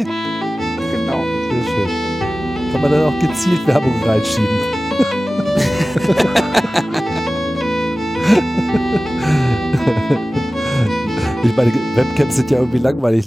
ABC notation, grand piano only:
X:1
M:9/8
L:1/8
Q:3/8=111
K:Amix
V:1 name="Grand piano" clef=bass
A,, [E,A,C] [E,A,C] E,, [E,A,C] [E,A,C] A,, [E,A,C] [E,A,C] | E,, [E,G,B,] [E,G,B,] B,,, [E,G,B,] [E,G,B,] E,, [E,G,B,] [E,G,B,] | A,, [E,A,C] [E,A,C] E,, [E,A,C] [E,A,C] A,, [E,A,C] [E,A,C] | G,, [G,B,D] [G,B,D] D,, [G,B,D] [G,B,D] G,, [G,B,D] [G,B,D] |
A,, [E,A,C] [E,A,C] E,, [E,A,C] [E,A,C] A,, [E,A,C] [E,A,C] | E,, [E,G,B,] [E,G,B,] B,,, [E,G,B,] [E,G,B,] E,, [E,G,B,] [E,G,B,] | A,, [E,A,C] [E,A,C] E,, [E,A,C] [E,A,C] A,, [E,A,C] [E,A,C] | A,, [E,A,C] [E,A,C] E,, [E,A,C] [E,A,C] A,, [E,A,C] [E,A,C] |]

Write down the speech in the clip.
Genau. sehr schön. Kann man dann auch gezielt Werbung reinschieben. ich meine, Webcams sind ja irgendwie langweilig.